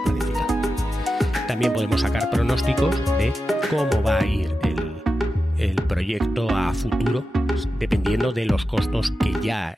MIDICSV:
0, 0, Header, 1, 6, 480
1, 0, Start_track
1, 0, Key_signature, -6, "minor"
1, 0, Tempo, 571429
1, 1613, Time_signature, 4, 2, 24, 8
1, 8021, End_track
2, 0, Start_track
2, 0, Title_t, "Soft synth lead"
2, 0, Program_c, 0, 80
2, 292, Note_on_c, 0, 82, 85
2, 394, Note_off_c, 0, 82, 0
2, 412, Note_on_c, 0, 80, 81
2, 515, Note_off_c, 0, 80, 0
2, 892, Note_on_c, 0, 78, 76
2, 994, Note_off_c, 0, 78, 0
2, 1132, Note_on_c, 0, 80, 77
2, 1234, Note_off_c, 0, 80, 0
2, 1372, Note_on_c, 0, 75, 80
2, 1474, Note_off_c, 0, 75, 0
2, 1853, Note_on_c, 0, 77, 79
2, 1955, Note_off_c, 0, 77, 0
2, 2213, Note_on_c, 0, 75, 75
2, 2315, Note_off_c, 0, 75, 0
2, 2333, Note_on_c, 0, 73, 78
2, 2435, Note_off_c, 0, 73, 0
2, 2573, Note_on_c, 0, 73, 89
2, 2675, Note_off_c, 0, 73, 0
2, 2934, Note_on_c, 0, 75, 80
2, 3035, Note_off_c, 0, 75, 0
2, 3174, Note_on_c, 0, 73, 84
2, 3275, Note_off_c, 0, 73, 0
2, 3413, Note_on_c, 0, 73, 79
2, 3515, Note_off_c, 0, 73, 0
2, 8021, End_track
3, 0, Start_track
3, 0, Title_t, "Synth pluck"
3, 0, Program_c, 1, 84
3, 50, Note_on_c, 1, 59, 76
3, 52, Note_on_c, 1, 63, 73
3, 55, Note_on_c, 1, 68, 86
3, 195, Note_off_c, 1, 59, 0
3, 196, Note_off_c, 1, 63, 0
3, 198, Note_off_c, 1, 68, 0
3, 410, Note_on_c, 1, 59, 82
3, 412, Note_on_c, 1, 63, 76
3, 415, Note_on_c, 1, 68, 90
3, 555, Note_off_c, 1, 59, 0
3, 556, Note_off_c, 1, 63, 0
3, 558, Note_off_c, 1, 68, 0
3, 1370, Note_on_c, 1, 59, 80
3, 1372, Note_on_c, 1, 63, 69
3, 1374, Note_on_c, 1, 68, 82
3, 1515, Note_off_c, 1, 59, 0
3, 1516, Note_off_c, 1, 63, 0
3, 1517, Note_off_c, 1, 68, 0
3, 1610, Note_on_c, 1, 61, 96
3, 1612, Note_on_c, 1, 65, 91
3, 1615, Note_on_c, 1, 68, 111
3, 1755, Note_off_c, 1, 61, 0
3, 1756, Note_off_c, 1, 65, 0
3, 1758, Note_off_c, 1, 68, 0
3, 1970, Note_on_c, 1, 61, 75
3, 1972, Note_on_c, 1, 65, 69
3, 1975, Note_on_c, 1, 68, 85
3, 2115, Note_off_c, 1, 61, 0
3, 2116, Note_off_c, 1, 65, 0
3, 2118, Note_off_c, 1, 68, 0
3, 2330, Note_on_c, 1, 61, 83
3, 2333, Note_on_c, 1, 65, 75
3, 2335, Note_on_c, 1, 68, 93
3, 2475, Note_off_c, 1, 61, 0
3, 2477, Note_off_c, 1, 65, 0
3, 2478, Note_off_c, 1, 68, 0
3, 3530, Note_on_c, 1, 58, 97
3, 3532, Note_on_c, 1, 63, 87
3, 3535, Note_on_c, 1, 66, 104
3, 3675, Note_off_c, 1, 58, 0
3, 3676, Note_off_c, 1, 63, 0
3, 3678, Note_off_c, 1, 66, 0
3, 3890, Note_on_c, 1, 58, 75
3, 3892, Note_on_c, 1, 63, 70
3, 3894, Note_on_c, 1, 66, 84
3, 4035, Note_off_c, 1, 58, 0
3, 4036, Note_off_c, 1, 63, 0
3, 4037, Note_off_c, 1, 66, 0
3, 4250, Note_on_c, 1, 58, 80
3, 4253, Note_on_c, 1, 63, 72
3, 4255, Note_on_c, 1, 66, 88
3, 4395, Note_off_c, 1, 58, 0
3, 4397, Note_off_c, 1, 63, 0
3, 4398, Note_off_c, 1, 66, 0
3, 5210, Note_on_c, 1, 58, 75
3, 5212, Note_on_c, 1, 63, 68
3, 5214, Note_on_c, 1, 66, 83
3, 5355, Note_off_c, 1, 58, 0
3, 5356, Note_off_c, 1, 63, 0
3, 5357, Note_off_c, 1, 66, 0
3, 5450, Note_on_c, 1, 58, 94
3, 5453, Note_on_c, 1, 61, 85
3, 5455, Note_on_c, 1, 66, 108
3, 5595, Note_off_c, 1, 58, 0
3, 5597, Note_off_c, 1, 61, 0
3, 5598, Note_off_c, 1, 66, 0
3, 5810, Note_on_c, 1, 58, 76
3, 5813, Note_on_c, 1, 61, 70
3, 5815, Note_on_c, 1, 66, 88
3, 5955, Note_off_c, 1, 58, 0
3, 5957, Note_off_c, 1, 61, 0
3, 5958, Note_off_c, 1, 66, 0
3, 6170, Note_on_c, 1, 58, 82
3, 6173, Note_on_c, 1, 61, 77
3, 6175, Note_on_c, 1, 66, 89
3, 6315, Note_off_c, 1, 58, 0
3, 6317, Note_off_c, 1, 61, 0
3, 6318, Note_off_c, 1, 66, 0
3, 7370, Note_on_c, 1, 59, 94
3, 7373, Note_on_c, 1, 63, 91
3, 7375, Note_on_c, 1, 68, 102
3, 7515, Note_off_c, 1, 59, 0
3, 7516, Note_off_c, 1, 63, 0
3, 7518, Note_off_c, 1, 68, 0
3, 7730, Note_on_c, 1, 59, 80
3, 7733, Note_on_c, 1, 63, 71
3, 7735, Note_on_c, 1, 68, 81
3, 7875, Note_off_c, 1, 59, 0
3, 7877, Note_off_c, 1, 63, 0
3, 7878, Note_off_c, 1, 68, 0
3, 8021, End_track
4, 0, Start_track
4, 0, Title_t, "String section"
4, 0, Program_c, 2, 48
4, 0, Note_on_c, 2, 56, 83
4, 0, Note_on_c, 2, 59, 72
4, 0, Note_on_c, 2, 63, 87
4, 1594, Note_off_c, 2, 56, 0
4, 1594, Note_off_c, 2, 59, 0
4, 1594, Note_off_c, 2, 63, 0
4, 1613, Note_on_c, 2, 49, 80
4, 1613, Note_on_c, 2, 61, 70
4, 1613, Note_on_c, 2, 65, 73
4, 1613, Note_on_c, 2, 68, 89
4, 3513, Note_off_c, 2, 49, 0
4, 3513, Note_off_c, 2, 61, 0
4, 3514, Note_off_c, 2, 65, 0
4, 3514, Note_off_c, 2, 68, 0
4, 8021, End_track
5, 0, Start_track
5, 0, Title_t, "Sub bass"
5, 0, Program_c, 3, 38
5, 54, Note_on_c, 3, 32, 95
5, 348, Note_off_c, 3, 32, 0
5, 412, Note_on_c, 3, 30, 85
5, 609, Note_off_c, 3, 30, 0
5, 652, Note_on_c, 3, 32, 111
5, 849, Note_off_c, 3, 32, 0
5, 1612, Note_on_c, 3, 37, 117
5, 1809, Note_off_c, 3, 37, 0
5, 1974, Note_on_c, 3, 37, 94
5, 2268, Note_off_c, 3, 37, 0
5, 2332, Note_on_c, 3, 35, 92
5, 2528, Note_off_c, 3, 35, 0
5, 2572, Note_on_c, 3, 37, 111
5, 2768, Note_off_c, 3, 37, 0
5, 3293, Note_on_c, 3, 37, 95
5, 3489, Note_off_c, 3, 37, 0
5, 3533, Note_on_c, 3, 39, 106
5, 3827, Note_off_c, 3, 39, 0
5, 3894, Note_on_c, 3, 35, 89
5, 3992, Note_off_c, 3, 35, 0
5, 4253, Note_on_c, 3, 34, 86
5, 4449, Note_off_c, 3, 34, 0
5, 4493, Note_on_c, 3, 39, 93
5, 4787, Note_off_c, 3, 39, 0
5, 4854, Note_on_c, 3, 39, 89
5, 5049, Note_off_c, 3, 39, 0
5, 5213, Note_on_c, 3, 32, 93
5, 5311, Note_off_c, 3, 32, 0
5, 5453, Note_on_c, 3, 30, 116
5, 5747, Note_off_c, 3, 30, 0
5, 5812, Note_on_c, 3, 30, 99
5, 5911, Note_off_c, 3, 30, 0
5, 6172, Note_on_c, 3, 37, 87
5, 6369, Note_off_c, 3, 37, 0
5, 6412, Note_on_c, 3, 30, 90
5, 6707, Note_off_c, 3, 30, 0
5, 6772, Note_on_c, 3, 32, 89
5, 6870, Note_off_c, 3, 32, 0
5, 7133, Note_on_c, 3, 30, 93
5, 7329, Note_off_c, 3, 30, 0
5, 7373, Note_on_c, 3, 32, 109
5, 7667, Note_off_c, 3, 32, 0
5, 7734, Note_on_c, 3, 32, 88
5, 7832, Note_off_c, 3, 32, 0
5, 8021, End_track
6, 0, Start_track
6, 0, Title_t, "Drums"
6, 51, Note_on_c, 9, 82, 81
6, 54, Note_on_c, 9, 36, 102
6, 135, Note_off_c, 9, 82, 0
6, 138, Note_off_c, 9, 36, 0
6, 172, Note_on_c, 9, 82, 83
6, 173, Note_on_c, 9, 37, 90
6, 256, Note_off_c, 9, 82, 0
6, 257, Note_off_c, 9, 37, 0
6, 290, Note_on_c, 9, 82, 52
6, 374, Note_off_c, 9, 82, 0
6, 411, Note_on_c, 9, 42, 76
6, 411, Note_on_c, 9, 82, 56
6, 495, Note_off_c, 9, 42, 0
6, 495, Note_off_c, 9, 82, 0
6, 532, Note_on_c, 9, 82, 83
6, 533, Note_on_c, 9, 37, 103
6, 616, Note_off_c, 9, 82, 0
6, 617, Note_off_c, 9, 37, 0
6, 651, Note_on_c, 9, 82, 76
6, 735, Note_off_c, 9, 82, 0
6, 775, Note_on_c, 9, 82, 53
6, 859, Note_off_c, 9, 82, 0
6, 894, Note_on_c, 9, 42, 70
6, 894, Note_on_c, 9, 82, 51
6, 978, Note_off_c, 9, 42, 0
6, 978, Note_off_c, 9, 82, 0
6, 1011, Note_on_c, 9, 37, 95
6, 1013, Note_on_c, 9, 36, 99
6, 1014, Note_on_c, 9, 82, 65
6, 1095, Note_off_c, 9, 37, 0
6, 1097, Note_off_c, 9, 36, 0
6, 1098, Note_off_c, 9, 82, 0
6, 1131, Note_on_c, 9, 39, 89
6, 1132, Note_on_c, 9, 82, 67
6, 1215, Note_off_c, 9, 39, 0
6, 1216, Note_off_c, 9, 82, 0
6, 1254, Note_on_c, 9, 82, 59
6, 1338, Note_off_c, 9, 82, 0
6, 1371, Note_on_c, 9, 42, 90
6, 1371, Note_on_c, 9, 82, 64
6, 1455, Note_off_c, 9, 42, 0
6, 1455, Note_off_c, 9, 82, 0
6, 1491, Note_on_c, 9, 82, 80
6, 1575, Note_off_c, 9, 82, 0
6, 1612, Note_on_c, 9, 82, 68
6, 1696, Note_off_c, 9, 82, 0
6, 1731, Note_on_c, 9, 82, 48
6, 1815, Note_off_c, 9, 82, 0
6, 1852, Note_on_c, 9, 42, 72
6, 1852, Note_on_c, 9, 82, 50
6, 1936, Note_off_c, 9, 42, 0
6, 1936, Note_off_c, 9, 82, 0
6, 1970, Note_on_c, 9, 82, 81
6, 1974, Note_on_c, 9, 36, 107
6, 2054, Note_off_c, 9, 82, 0
6, 2058, Note_off_c, 9, 36, 0
6, 2092, Note_on_c, 9, 82, 82
6, 2093, Note_on_c, 9, 37, 94
6, 2176, Note_off_c, 9, 82, 0
6, 2177, Note_off_c, 9, 37, 0
6, 2210, Note_on_c, 9, 82, 52
6, 2294, Note_off_c, 9, 82, 0
6, 2331, Note_on_c, 9, 42, 74
6, 2331, Note_on_c, 9, 82, 53
6, 2415, Note_off_c, 9, 42, 0
6, 2415, Note_off_c, 9, 82, 0
6, 2453, Note_on_c, 9, 37, 101
6, 2453, Note_on_c, 9, 82, 82
6, 2537, Note_off_c, 9, 37, 0
6, 2537, Note_off_c, 9, 82, 0
6, 2571, Note_on_c, 9, 82, 75
6, 2655, Note_off_c, 9, 82, 0
6, 2695, Note_on_c, 9, 82, 52
6, 2779, Note_off_c, 9, 82, 0
6, 2814, Note_on_c, 9, 42, 69
6, 2814, Note_on_c, 9, 82, 52
6, 2898, Note_off_c, 9, 42, 0
6, 2898, Note_off_c, 9, 82, 0
6, 2931, Note_on_c, 9, 37, 96
6, 2934, Note_on_c, 9, 82, 63
6, 3015, Note_off_c, 9, 37, 0
6, 3018, Note_off_c, 9, 82, 0
6, 3051, Note_on_c, 9, 37, 93
6, 3051, Note_on_c, 9, 39, 90
6, 3052, Note_on_c, 9, 82, 69
6, 3135, Note_off_c, 9, 37, 0
6, 3135, Note_off_c, 9, 39, 0
6, 3136, Note_off_c, 9, 82, 0
6, 3175, Note_on_c, 9, 82, 54
6, 3259, Note_off_c, 9, 82, 0
6, 3291, Note_on_c, 9, 37, 96
6, 3292, Note_on_c, 9, 42, 88
6, 3292, Note_on_c, 9, 82, 62
6, 3375, Note_off_c, 9, 37, 0
6, 3376, Note_off_c, 9, 42, 0
6, 3376, Note_off_c, 9, 82, 0
6, 3412, Note_on_c, 9, 82, 77
6, 3496, Note_off_c, 9, 82, 0
6, 3533, Note_on_c, 9, 36, 120
6, 3617, Note_off_c, 9, 36, 0
6, 3894, Note_on_c, 9, 36, 99
6, 3978, Note_off_c, 9, 36, 0
6, 4013, Note_on_c, 9, 37, 89
6, 4097, Note_off_c, 9, 37, 0
6, 4374, Note_on_c, 9, 37, 101
6, 4458, Note_off_c, 9, 37, 0
6, 4852, Note_on_c, 9, 37, 87
6, 4854, Note_on_c, 9, 36, 93
6, 4936, Note_off_c, 9, 37, 0
6, 4938, Note_off_c, 9, 36, 0
6, 5934, Note_on_c, 9, 37, 89
6, 6018, Note_off_c, 9, 37, 0
6, 6293, Note_on_c, 9, 37, 99
6, 6377, Note_off_c, 9, 37, 0
6, 6654, Note_on_c, 9, 36, 90
6, 6738, Note_off_c, 9, 36, 0
6, 6771, Note_on_c, 9, 37, 92
6, 6855, Note_off_c, 9, 37, 0
6, 6891, Note_on_c, 9, 37, 89
6, 6975, Note_off_c, 9, 37, 0
6, 7133, Note_on_c, 9, 36, 99
6, 7217, Note_off_c, 9, 36, 0
6, 7373, Note_on_c, 9, 36, 122
6, 7457, Note_off_c, 9, 36, 0
6, 7734, Note_on_c, 9, 36, 102
6, 7818, Note_off_c, 9, 36, 0
6, 7853, Note_on_c, 9, 37, 89
6, 7937, Note_off_c, 9, 37, 0
6, 8021, End_track
0, 0, End_of_file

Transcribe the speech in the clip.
planificado. También podemos sacar pronósticos de cómo va a ir el, proyecto a futuro dependiendo de los costos que ya